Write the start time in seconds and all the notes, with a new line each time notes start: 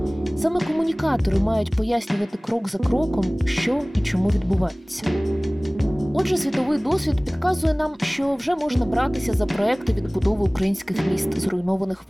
Already playing: D2 G#3 C#4 E4 F#4
0.06 shaker
0.25 closed hi-hat, shaker
0.42 shaker
0.60 finger snap, snare, closed hi-hat, shaker
0.84 shaker
0.99 D2, closed hi-hat
1.19 kick, shaker
1.33 E2, kick, closed hi-hat, shaker
1.54 shaker
1.71 kick, closed hi-hat, shaker
1.92 shaker
2.07 finger snap, snare, closed hi-hat, shaker
2.29 shaker
2.47 closed hi-hat, shaker
2.66 closed hi-hat, shaker
2.79 B3, kick, shaker
2.84 A1 C#4, closed hi-hat
2.88 E4
2.92 F#4
3.02 shaker
3.22 closed hi-hat, shaker
3.38 kick, shaker
3.56 finger snap, snare, closed hi-hat, shaker
3.80 shaker
3.95 A1, kick, closed hi-hat
4.16 shaker
4.29 B1, kick, closed hi-hat, shaker
4.51 kick, shaker
4.68 closed hi-hat, shaker
4.88 shaker
5.02 D#2 A3 D4, closed hi-hat, shaker
5.06 F4 F#4, finger snap, snare
5.15 G4
5.25 shaker
5.43 closed hi-hat, shaker
5.63 closed hi-hat, shaker
5.75 G#3
5.79 D2 C#4, kick, closed hi-hat, shaker
5.83 E4
5.88 F#4
5.99 shaker
6.18 closed hi-hat, shaker
6.35 snare, shaker
6.41 closed hi-hat
6.53 finger snap, snare, closed hi-hat, shaker
6.77 shaker
6.91 D2, closed hi-hat
7.12 kick, shaker
7.26 E2, closed hi-hat, shaker
7.48 shaker
7.65 kick, closed hi-hat, shaker
7.85 shaker
8.00 finger snap, snare, closed hi-hat, shaker
8.22 shaker
8.39 closed hi-hat, shaker
8.58 closed hi-hat, shaker
8.71 B3 C#4
8.76 A1 E4, kick, closed hi-hat, shaker
8.83 F#4
8.95 shaker
9.14 closed hi-hat, shaker
9.30 kick, shaker
9.49 finger snap, snare, closed hi-hat, shaker
9.73 shaker
9.88 A1, kick, closed hi-hat
10.09 shaker
10.22 B1, kick, closed hi-hat, shaker
10.43 kick, shaker
10.60 closed hi-hat, shaker
10.81 shaker
10.94 A3 D4, closed hi-hat, shaker
10.99 D#2 F4 G4, finger snap, snare
11.18 shaker
11.35 closed hi-hat, shaker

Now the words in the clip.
Саме комунікатори мають пояснювати крок за кроком, що і чому відбувається. Отже, світовий досвід підказує нам, що вже можна братися за проекти відбудови українських міст, зруйнованих